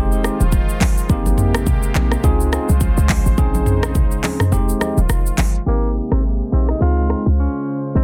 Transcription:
0.00 0.29 F1 loud
0.00 1.08 D#3 medium
0.00 0.22 G#3 loud
0.00 5.63 G#3 medium
0.00 0.22 C4 medium
0.00 0.22 D#4 medium
0.00 1.08 F4 medium
0.00 0.22 G4 loud
0.00 1.07 C5 medium
0.12 shaker medium
0.23 0.42 G#3 medium
0.23 0.42 C4 medium
0.23 0.42 D#4 medium
0.23 0.42 G4 medium
0.23 cross-stick medium
0.23 shaker medium
0.40 0.62 D#1 loud
0.40 high conga medium
0.40 shaker medium
0.52 kick loud
0.52 shaker medium
0.69 shaker medium
0.81 kick loud
0.81 clap loud
0.81 open hi-hat medium
0.81 high conga medium
0.98 shaker medium
1.09 1.91 G#1 loud
1.09 2.23 C3 medium
1.09 1.63 A#3 loud
1.09 2.23 A#3 medium
1.09 1.63 C4 medium
1.09 1.63 D#4 medium
1.09 2.23 G4 medium
1.09 1.63 G4 loud
1.09 kick loud
1.09 shaker medium
1.26 high conga medium
1.26 shaker medium
1.38 mid tom medium
1.38 shaker medium
1.55 cross-stick loud
1.55 shaker medium
1.66 kick loud
1.66 low conga medium
1.66 shaker medium
1.83 shaker medium
1.95 2.17 A#1 medium
1.95 2.13 A#3 medium
1.95 2.13 C4 medium
1.95 2.13 D#4 medium
1.95 2.13 G4 medium
1.95 clap loud
1.95 high conga medium
1.95 shaker medium
2.12 cross-stick medium
2.12 shaker soft
2.23 2.58 C#2 loud
2.23 3.37 C#3 medium
2.23 2.50 C4 medium
2.23 2.50 D#4 medium
2.23 3.37 F4 medium
2.23 2.51 F4 medium
2.23 2.51 G#4 loud
2.23 5.63 C5 medium
2.23 kick loud
2.23 low conga medium
2.23 shaker medium
2.40 shaker medium
2.52 2.70 C4 medium
2.52 2.70 D#4 medium
2.52 2.71 F4 medium
2.52 2.71 G#4 medium
2.52 cross-stick loud
2.52 shaker medium
2.69 2.90 C2 loud
2.69 high conga medium
2.69 shaker medium
2.81 kick loud
2.81 shaker medium
2.97 3.19 C#2 loud
2.97 shaker medium
3.09 kick loud
3.09 clap loud
3.09 open hi-hat medium
3.09 high conga medium
3.26 3.35 G#1 loud
3.26 shaker medium
3.38 4.20 A#1 loud
3.38 4.51 C#3 medium
3.38 3.91 C4 loud
3.38 3.91 C#4 medium
3.38 4.51 D#4 medium
3.38 3.91 D#4 medium
3.38 3.92 G#4 loud
3.38 kick loud
3.38 low conga medium
3.38 shaker medium
3.54 high conga medium
3.54 shaker medium
3.66 mid tom medium
3.66 shaker medium
3.83 cross-stick loud
3.83 shaker soft
3.95 kick medium
3.95 low conga medium
3.95 shaker medium
4.11 shaker medium
4.23 4.42 C4 medium
4.23 4.42 C#4 medium
4.23 4.42 D#4 medium
4.23 4.42 G#4 medium
4.23 clap loud
4.23 open hi-hat medium
4.23 high conga medium
4.23 shaker soft
4.40 cross-stick medium
4.40 mid tom loud
4.40 shaker soft
4.52 4.74 F1 loud
4.52 5.65 D#3 medium
4.52 4.79 G#3 loud
4.52 4.79 C4 medium
4.52 4.79 D#4 medium
4.52 5.65 F4 medium
4.52 4.79 G4 loud
4.52 low conga medium
4.52 shaker medium
4.69 shaker medium
4.80 4.99 G#3 medium
4.80 4.99 C4 medium
4.80 4.99 D#4 medium
4.80 4.99 G4 medium
4.80 cross-stick medium
4.80 high conga medium
4.80 shaker medium
4.97 5.06 D#1 medium
4.97 high conga medium
4.97 shaker medium
5.09 5.31 F1 loud
5.09 cross-stick medium
5.09 shaker medium
5.26 shaker medium
5.38 5.59 G1 loud
5.38 clap loud
5.38 open hi-hat medium
5.38 high conga medium
5.38 shaker medium
5.55 shaker medium
5.66 6.00 G#1 loud
5.66 6.80 C3 medium
5.66 7.93 G#3 medium
5.66 6.20 A#3 medium
5.66 6.80 A#3 medium
5.66 5.92 A#3 loud
5.66 6.20 C4 medium
5.66 6.20 D#4 medium
5.66 6.80 G4 medium
5.66 6.20 G4 loud
6.12 6.42 G#1 loud
6.12 6.23 C4 medium
6.12 cross-stick loud
6.52 6.74 A#1 medium
6.52 6.70 A#3 medium
6.52 6.70 C4 medium
6.52 6.67 C4 medium
6.52 6.70 D#4 medium
6.52 6.70 G4 medium
6.69 6.80 D#4 medium
6.69 cross-stick medium
6.81 7.15 C#2 loud
6.81 8.03 C#3 medium
6.81 7.07 G#3 medium
6.81 7.08 C4 medium
6.81 7.08 D#4 medium
6.81 7.94 F4 medium
6.81 7.08 F4 loud
6.81 7.24 F4 loud
6.81 8.03 C5 medium
7.09 7.27 G#3 medium
7.09 7.28 C4 medium
7.09 7.28 D#4 medium
7.09 7.28 F4 medium
7.09 cross-stick medium
7.26 7.48 C#2 medium
7.39 7.81 C#4 medium
7.95 8.03 A#1 loud
7.95 8.03 G#3 medium
7.95 8.03 C4 medium
7.95 8.03 C4 loud
7.95 8.03 C#4 medium
7.95 8.03 D#4 medium
7.95 8.03 D#4 loud

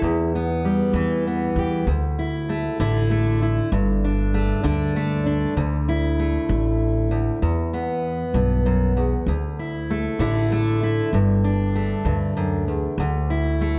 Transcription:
0.00 0.81 E2 medium
0.00 1.84 E2 medium
0.00 0.35 E4 medium
0.35 1.26 B3 medium
0.65 1.87 G3 soft
0.93 1.47 E2 medium
0.93 1.84 E3 medium
1.27 1.88 B3 medium
1.56 1.82 E2 medium
1.56 1.84 G4 soft
1.87 2.66 D2 medium
1.87 3.72 D2 medium
2.19 2.79 E4 soft
2.49 3.11 A3 medium
2.80 3.59 A1 medium
2.80 4.62 D3 medium
2.80 3.41 E4 medium
3.11 3.75 A3 medium
3.42 3.69 E4 soft
3.72 4.51 G1 medium
3.72 5.53 G2 medium
4.04 4.64 D4 medium
4.34 4.95 A3 medium
4.63 5.44 D2 medium
4.63 7.42 D3 medium
4.63 5.25 D4 medium
4.96 5.54 A3 medium
5.26 5.53 D4 medium
5.57 6.36 D2 medium
5.57 7.10 D2 medium
5.89 7.73 E4 medium
6.19 7.39 A3 soft
6.49 7.29 A1 medium
7.11 7.42 D2 medium
7.42 8.35 E2 medium
7.42 8.22 E2 medium
7.73 9.27 B3 medium
8.34 9.14 B1 medium
8.34 8.66 G2 medium
8.66 8.96 F#2 medium
8.97 9.27 E2 medium
9.26 10.06 D2 medium
9.26 11.13 D2 medium
9.59 10.19 E4 medium
9.90 10.52 A3 medium
10.19 10.99 A1 medium
10.19 12.98 D3 medium
10.19 10.82 E4 medium
10.52 11.17 A3 medium
10.83 11.10 E4 medium
11.13 11.92 G1 medium
11.13 12.04 G2 medium
11.44 12.95 D4 medium
11.75 12.95 A3 medium
12.05 12.85 D2 medium
12.05 12.36 G2 medium
12.37 12.67 F#2 medium
12.68 12.98 E2 medium
12.98 13.78 D2 medium
12.98 13.79 D2 medium
13.30 13.79 E4 medium
13.61 13.79 A3 soft

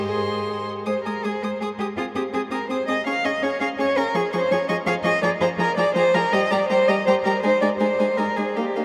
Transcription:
0.00 0.67 G#2 medium
0.00 0.67 D#5 soft
0.08 0.67 G#4 medium
0.08 0.66 C6 medium
0.86 0.94 G#3 medium
0.86 0.94 G#4 medium
0.86 1.04 C5 medium
0.86 0.94 D#6 medium
1.05 1.13 G#3 medium
1.05 1.13 G#4 soft
1.05 1.26 A#4 medium
1.05 1.14 D#6 soft
1.23 1.32 G#3 medium
1.23 1.31 G#4 soft
1.23 1.44 G#4 medium
1.23 1.32 D#6 soft
1.42 1.50 G#3 medium
1.42 1.50 G#4 soft
1.42 1.60 C5 medium
1.42 1.50 D#6 soft
1.60 1.68 G#3 medium
1.60 1.68 G#4 medium
1.60 1.68 G#4 soft
1.60 1.69 D#6 soft
1.78 1.86 G#3 medium
1.78 1.86 G4 medium
1.78 1.86 G#4 soft
1.78 1.87 D#6 soft
1.97 2.04 C4 medium
1.97 2.04 F4 medium
1.97 2.05 G#4 medium
1.97 2.05 D#6 medium
2.15 2.22 C4 medium
2.15 2.23 G4 medium
2.15 2.22 G#4 soft
2.15 2.23 D#6 soft
2.33 2.40 C4 medium
2.33 2.41 G#4 medium
2.33 2.41 D#6 medium
2.50 2.58 C4 medium
2.50 2.60 G#4 soft
2.50 2.70 A#4 medium
2.50 2.59 D#6 medium
2.69 2.76 C4 medium
2.69 2.77 G#4 medium
2.69 2.88 C5 medium
2.69 2.78 D#6 medium
2.88 2.95 C4 medium
2.88 2.96 G#4 medium
2.88 3.06 D#5 medium
2.88 2.95 D#6 soft
3.06 3.13 C#4 medium
3.06 3.13 G#4 medium
3.06 3.26 F5 medium
3.06 3.13 C#6 medium
3.24 3.31 C#4 medium
3.24 3.32 G#4 medium
3.24 3.44 D#5 medium
3.24 3.32 C#6 soft
3.42 3.49 C#4 medium
3.42 3.50 G#4 medium
3.42 3.60 C#5 medium
3.42 3.51 C#6 medium
3.60 3.68 C#4 medium
3.60 3.67 G#4 medium
3.60 3.68 F5 medium
3.60 3.68 C#6 medium
3.78 3.86 C#4 medium
3.78 3.85 G#4 medium
3.78 3.99 C#5 loud
3.78 3.87 C#6 medium
3.96 4.04 C#4 medium
3.96 4.04 G#4 medium
3.96 4.17 A#4 medium
3.96 4.04 C#6 medium
4.14 4.22 F3 medium
4.14 4.22 G#4 medium
4.14 4.33 G#4 medium
4.14 4.22 C#6 medium
4.33 4.40 F3 medium
4.33 4.40 G#4 medium
4.33 4.53 C5 medium
4.33 4.40 C#6 medium
4.51 4.58 F3 medium
4.51 4.59 G#4 medium
4.51 4.68 C#5 medium
4.51 4.58 C#6 medium
4.69 4.76 F3 medium
4.69 4.76 G#4 medium
4.69 4.76 D#5 medium
4.69 4.76 C#6 medium
4.86 4.93 F3 medium
4.86 4.95 G#4 medium
4.86 4.94 F5 loud
4.86 4.94 C#6 medium
5.04 5.11 F3 medium
5.04 5.13 G#4 medium
5.04 5.22 D#5 loud
5.04 5.12 C#6 medium
5.22 5.30 F3 medium
5.22 5.31 G#4 medium
5.22 5.30 D5 loud
5.22 5.30 A#5 medium
5.40 5.48 F3 medium
5.40 5.48 G#4 medium
5.40 5.48 C5 medium
5.40 5.49 A#5 medium
5.58 5.66 F3 medium
5.58 5.66 G#4 medium
5.58 5.77 A#4 loud
5.58 5.67 A#5 medium
5.77 5.84 F3 medium
5.77 5.86 G#4 medium
5.77 5.95 D5 medium
5.77 5.85 A#5 medium
5.95 6.02 F3 medium
5.95 6.05 G#4 medium
5.95 6.16 C5 loud
5.95 6.03 A#5 medium
6.14 6.22 F3 medium
6.14 6.22 G#4 medium
6.14 6.34 A#4 loud
6.14 6.22 A#5 medium
6.32 6.40 G3 medium
6.32 6.41 G4 medium
6.32 6.53 D#5 loud
6.32 6.41 A#5 medium
6.51 6.59 G3 medium
6.51 6.59 G4 medium
6.51 6.69 D5 medium
6.51 6.59 A#5 medium
6.70 6.77 G3 medium
6.70 6.77 G4 medium
6.70 6.89 C5 loud
6.70 6.78 A#5 medium
6.88 6.96 G3 medium
6.88 6.96 G4 medium
6.88 7.06 D#5 medium
6.88 6.96 A#5 medium
7.06 7.14 G3 medium
7.06 7.14 G4 medium
7.06 7.14 C5 loud
7.06 7.15 A#5 medium
7.25 7.32 G3 medium
7.25 7.32 G4 medium
7.25 7.43 A#4 medium
7.25 7.33 A#5 medium
7.43 7.50 G#3 medium
7.43 7.51 D#4 medium
7.43 7.61 C5 loud
7.43 7.51 G#5 medium
7.61 7.69 G#3 medium
7.61 7.69 D#4 medium
7.61 7.69 D5 medium
7.61 7.69 G#5 medium
7.80 7.87 G#3 medium
7.80 7.88 D#4 medium
7.80 8.19 C5 medium
7.80 7.88 G#5 medium
7.99 8.07 G#3 medium
7.99 8.07 D#4 medium
7.99 8.07 G#5 medium
8.17 8.25 G#3 medium
8.17 8.26 D#4 medium
8.17 8.38 A#4 medium
8.17 8.25 G#5 medium
8.37 8.45 G#3 medium
8.37 8.45 D#4 soft
8.37 8.57 G#4 medium
8.37 8.45 G#5 soft
8.56 8.64 A#3 medium
8.56 8.64 D#4 medium
8.56 8.84 G4 medium
8.56 8.64 F5 medium
8.76 8.84 A#3 medium
8.76 8.84 D#4 soft
8.76 8.84 F5 soft

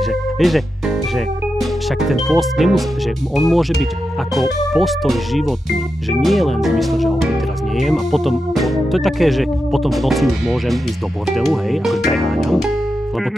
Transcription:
0.00 0.98 G1 medium
0.00 0.41 C5 medium
0.44 snare medium
0.44 closed hi-hat soft
0.83 1.00 D#3 medium
0.83 1.01 G#3 medium
0.83 1.01 C4 medium
0.83 open hi-hat soft
1.01 2.14 F1 medium
1.01 1.39 G4 medium
1.01 open hi-hat soft
1.42 2.01 G#4 medium
1.61 snare medium
1.61 closed hi-hat medium
1.99 2.17 D#3 medium
1.99 2.17 G#3 medium
1.99 2.17 C4 medium
1.99 2.08 A#4 medium
1.99 open hi-hat soft
2.17 3.30 C2 medium
2.17 2.78 C5 medium
2.17 open hi-hat soft
2.58 2.75 D#3 medium
2.58 2.75 G#3 medium
2.58 2.75 C4 medium
2.77 3.13 G#4 medium
2.77 snare medium
2.77 closed hi-hat soft
3.16 open hi-hat soft
3.34 3.88 A#1 medium
3.34 3.53 G#4 medium
3.34 open hi-hat soft
3.74 4.28 A#4 medium
3.74 kick medium
3.74 ride medium
3.92 4.46 F2 medium
4.31 4.51 C5 medium
4.31 snare soft
4.31 open hi-hat soft
4.49 5.62 F1 medium
4.49 5.10 D5 loud
4.49 open hi-hat soft
5.09 5.45 A#4 medium
5.09 snare medium
5.09 closed hi-hat soft
5.48 open hi-hat soft
5.65 6.78 D#2 medium
5.65 open hi-hat soft
5.70 5.86 F4 loud
6.09 6.67 G4 loud
6.25 snare medium
6.25 closed hi-hat soft
6.63 6.81 E3 medium
6.63 6.81 A#3 medium
6.63 6.81 C#4 medium
6.63 7.24 E4 medium
6.63 open hi-hat soft
6.81 7.94 C2 medium
6.81 snare soft
6.81 open hi-hat soft
7.21 7.38 E3 medium
7.21 7.39 A#3 medium
7.21 7.39 C#4 medium
7.21 7.83 G4 medium
7.21 kick medium
7.21 ride medium
7.80 8.60 F4 medium
7.80 open hi-hat soft
7.97 8.52 F2 medium
7.97 open hi-hat soft
8.56 9.10 C2 medium
8.56 8.91 D#3 medium
8.56 8.91 G#3 medium
8.56 8.92 C4 medium
8.56 snare medium
8.56 closed hi-hat soft
8.60 8.94 D#4 medium
8.98 10.09 D4 medium
9.13 10.25 A#1 medium
9.13 open hi-hat soft
9.53 kick medium
9.91 snare soft
10.10 10.28 D#3 medium
10.10 10.28 A#3 medium
10.10 10.28 C#4 medium
10.10 10.28 G4 medium
10.10 snare medium
10.29 10.86 D#2 medium
10.29 kick medium
10.29 crash medium
10.69 snare soft
10.86 11.43 F2 medium
10.86 hi-hat pedal medium
10.86 ride medium
11.27 11.81 G4 medium
11.27 ride soft
11.45 12.02 G2 medium
11.45 ride medium
11.85 12.58 A#4 loud
11.85 snare soft
12.04 12.60 D#2 medium
12.04 12.62 A#3 medium
12.04 12.62 C#4 medium
12.04 12.62 D#4 medium
12.04 12.62 F4 medium
12.04 12.62 G4 medium
12.04 hi-hat pedal soft
12.04 ride medium
12.43 ride soft
12.61 13.15 G#1 medium
12.61 13.15 G#4 medium
12.61 ride medium

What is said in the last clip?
Že, vieš, že, že však ten post nemus, že on môže byť ako postoj životný, že nie je len v zmysle, že OK, teraz nejem a potom, po, to je také, že potom v noci už môžem ísť do bordelu, hej, akože preháňam, lebo mm-hmm.